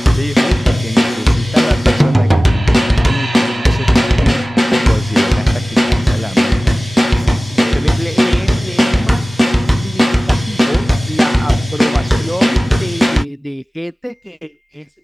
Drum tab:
CC |----------------|----------------|x---x---x---x---|x---x-----------|
HH |o---o---o---o---|o---o-----------|----------------|----------------|
SD |----o-------o---|----o---o-------|----o-------o---|----o---o---o-o-|
T1 |----------------|----------o-----|----------------|----------------|
T2 |----------------|------------o---|----------------|----------------|
FT |----------------|--------------o-|----------------|----------------|
BD |o-----o-o-------|o-----o-o-------|o--o--ooo-------|o--o--ooo-------|

CC |----------------|----------------|----------------|----------------|
HH |o---o---o---o---|o---o---o---o---|o---o---o---o---|o---o---o---o---|
SD |----o-------o---|----o-------o---|----o-------o---|----o-------o---|
T1 |----------------|----------------|----------------|----------------|
T2 |----------------|----------------|----------------|----------------|
FT |----------------|----------------|----------------|----------------|
BD |o-----o-o-----o-|o-----o-o-----o-|o-----o-o-----o-|o-----o-o-----o-|

CC |----------------|----------------|----------------|
HH |o---o---o---o---|o---o---o---o---|o---o---o---o---|
SD |----o-------o---|----o-------o---|----o-------o---|
T1 |----------------|----------------|----------------|
T2 |----------------|----------------|----------------|
FT |----------------|----------------|----------------|
BD |o-----o-o-----o-|o-----o-o-----o-|o-----o-o-----o-|